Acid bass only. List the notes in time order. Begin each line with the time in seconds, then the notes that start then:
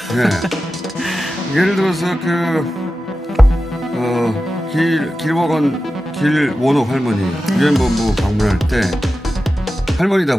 0.10 E3
0.31 E4
0.42 E4
0.52 E3
0.63 E3
0.74 E3
0.84 F#3
0.95 E3
1.06 F#3
1.16 E3
1.38 F#3
1.59 G3
1.80 E3
2.01 E3
2.12 B3
2.23 F#3
2.33 B3
2.44 E4
2.55 F#3
2.65 E3
2.76 F#3
2.86 E3
3.08 F#3
3.29 G3
3.50 E3
3.72 E3
3.82 B3
3.93 F#3
4.03 B3
4.14 E4
4.25 F#3
4.35 E3
4.46 F#3
4.57 E3
4.78 F#3
4.99 G3
5.21 E3
5.42 E3
5.52 B3
5.63 F#3
5.74 B3
5.84 E4
5.95 F#3
6.06 E3
6.16 F#3
6.27 E3
6.48 F#3
6.70 G3
6.91 E3
7.12 E3
7.23 F#3
7.33 D#3
7.44 E3
7.55 E3
7.65 E3
7.76 E3
7.86 F#3
7.97 E3
8.18 F#3
8.40 G3
8.61 E3
8.82 E3
8.93 B3
9.03 F#3
9.14 B3
9.25 E4
9.35 F#3
9.46 E3
9.57 F#3
9.67 E3
9.89 F#3